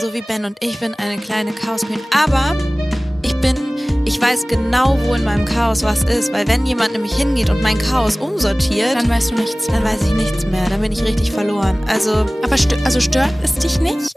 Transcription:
0.00 0.18 D5 loud
0.20 0.32 D#5 medium
0.65 0.83 D5 medium
0.98 1.27 C5 medium
0.98 snare medium
1.18 snare medium
1.30 2.23 A#4 medium
1.30 snare medium
1.50 snare medium
1.63 snare medium
1.82 snare medium
1.95 snare loud
2.15 snare medium
2.27 3.20 C2 loud
2.27 4.85 D3 medium
2.27 2.75 D5 loud
2.27 kick loud
2.27 closed hi-hat loud
2.46 closed hi-hat medium
2.58 5.16 F3 medium
2.58 closed hi-hat medium
2.79 2.91 D#5 medium
2.91 cross-stick medium
2.91 snare loud
2.91 closed hi-hat medium
3.24 3.49 C2 medium
3.24 5.79 C4 medium
3.24 3.41 D5 medium
3.24 closed hi-hat medium
3.43 kick medium
3.56 6.12 D4 loud
3.56 3.85 C5 medium
3.56 closed hi-hat medium
3.88 4.13 A#1 medium
3.88 4.81 A#4 medium
3.88 kick medium
3.88 closed hi-hat medium
4.21 6.76 A#4 medium
4.21 cross-stick medium
4.21 snare loud
4.21 closed hi-hat loud
4.52 4.77 B1 medium
4.52 7.10 C5 medium
4.52 kick loud
4.52 closed hi-hat medium
4.85 5.78 C2 loud
4.85 7.12 D3 loud
4.85 5.34 D5 loud
4.85 kick loud
4.85 closed hi-hat loud
5.04 closed hi-hat medium
5.18 7.11 F3 medium
5.18 closed hi-hat medium
5.37 5.49 D#5 medium
5.37 kick loud
5.49 cross-stick medium
5.49 snare loud
5.49 closed hi-hat medium
5.81 6.07 C2 medium
5.81 7.10 C4 medium
5.81 5.99 D5 medium
5.81 closed hi-hat medium
6.01 kick loud
6.13 7.10 D4 loud
6.13 6.44 C5 medium
6.13 closed hi-hat medium
6.46 6.71 C2 loud
6.46 7.39 A#4 medium
6.46 kick medium
6.46 closed hi-hat medium
6.77 7.10 A#4 loud
6.77 cross-stick medium
6.77 snare loud
6.77 closed hi-hat loud
7.11 8.09 A#1 loud
7.11 7.44 C5 loud
7.11 closed hi-hat medium
7.43 10.01 D#3 loud
7.43 7.92 C5 loud
7.43 kick loud
7.43 closed hi-hat medium
7.62 closed hi-hat medium
7.75 10.01 G#3 medium
7.75 closed hi-hat medium
7.94 8.06 D#5 medium
8.07 cross-stick medium
8.07 snare loud
8.07 closed hi-hat loud
8.39 8.65 A#1 medium
8.39 10.02 C4 medium
8.39 8.56 D5 medium
8.39 closed hi-hat medium
8.59 kick loud
8.70 10.00 D#4 medium
8.70 9.02 C5 medium
8.70 closed hi-hat medium
9.04 9.29 A#1 loud
9.04 9.97 A#4 medium
9.04 kick medium
9.04 closed hi-hat medium
9.35 10.00 A#4 loud
9.35 cross-stick medium
9.35 snare loud
9.35 closed hi-hat loud
9.69 9.93 E1 medium
9.69 10.01 C5 loud
9.69 kick medium
9.69 closed hi-hat medium
10.01 10.94 F1 loud
10.01 12.60 D#3 loud
10.01 10.50 D5 loud
10.01 kick loud
10.01 closed hi-hat loud
10.20 closed hi-hat medium
10.33 12.59 F3 medium
10.33 closed hi-hat medium
10.53 10.65 D#5 medium
10.65 cross-stick medium
10.65 snare loud
10.65 closed hi-hat medium
10.96 11.23 G1 loud
10.96 12.58 A#3 medium
10.96 11.15 D5 medium
10.96 closed hi-hat medium
11.17 kick medium
11.17 closed hi-hat medium
11.30 12.61 D#4 loud
11.30 11.60 C5 medium
11.30 closed hi-hat medium
11.62 11.87 G1 medium
11.62 12.55 A#4 medium
11.62 kick medium
11.62 closed hi-hat medium
11.95 12.60 G4 loud
11.95 cross-stick medium
11.95 snare loud
11.95 closed hi-hat medium
12.14 kick loud
12.26 12.59 A#4 loud
12.26 closed hi-hat medium
12.46 12.56 B1 medium
12.46 closed hi-hat soft
12.59 13.52 C2 loud
12.59 14.08 D3 medium
12.59 14.08 A#3 medium
12.59 14.08 C4 medium
12.59 14.08 D4 medium
12.59 14.08 F4 medium
12.59 13.08 D5 loud
12.59 kick loud
12.59 closed hi-hat loud
12.78 closed hi-hat medium
12.90 14.08 F3 medium
12.90 closed hi-hat medium
13.11 13.23 D#5 medium
13.23 cross-stick medium
13.23 snare loud
13.23 closed hi-hat medium
13.56 13.81 C2 medium
13.56 14.08 C4 medium
13.56 13.74 D5 medium
13.56 closed hi-hat medium
13.75 kick loud
13.88 14.08 D4 loud
13.88 14.08 C5 medium
13.88 closed hi-hat medium

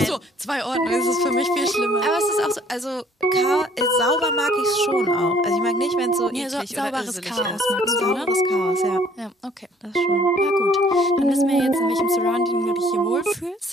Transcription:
0.75 0.87 E4 medium
0.90 1.29 F4 medium
1.30 1.68 F4 medium
1.67 1.71 G4 medium
1.74 2.52 G#4 medium
3.23 3.62 F#4 medium
3.81 4.19 B4 medium
4.22 4.50 A#4 medium
4.48 4.91 G#4 medium
4.92 5.04 F#4 medium
5.07 6.27 F4 medium
7.37 7.42 B4 medium
7.45 7.51 C#5 medium
7.60 7.79 B4 medium
7.79 7.84 A4 medium
7.87 7.99 A#4 medium
8.01 8.12 G4 medium
8.27 9.05 F#4 medium
9.95 10.36 F4 medium
10.37 10.93 G4 loud
10.91 11.18 F4 medium
11.18 11.60 C#4 medium
11.60 11.72 C4 medium
11.73 12.01 E4 medium
11.99 13.21 F4 medium
13.26 13.32 G#4 medium

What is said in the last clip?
du so, zwei Ordnung, das ist für mich viel schlimmer. Aber es ist auch so, also Chaos, äh, sauber mag ich es schon auch. Also ich mag nicht, wenn es so Nee, so eklig oder sauberes Chaos ist. magst Ein du, ne? sauberes Chaos, ja. ja, okay. Das schon. Ja, gut. Dann wissen wir jetzt, in welchem Surrounding du dich hier wohlfühlst.